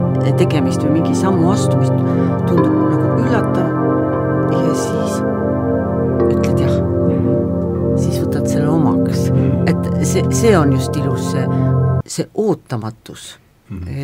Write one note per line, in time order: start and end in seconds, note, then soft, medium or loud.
0.00 12.01 F2 medium
0.00 12.01 G#2 medium
0.00 12.01 C3 medium
0.00 12.01 F3 medium
0.00 12.01 C4 medium
0.00 12.01 F4 medium
0.00 12.01 A#4 medium
0.00 12.01 D5 medium
2.57 8.78 D#4 medium
6.20 12.01 F4 soft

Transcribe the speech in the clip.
tegemist või mingi sammu astumist, tundub nagu üllatav ja siis ütled jah mm. -hmm. siis võtad selle omaks mm. -hmm. et see, see on just ilus, see see ootamatus mm, -hmm.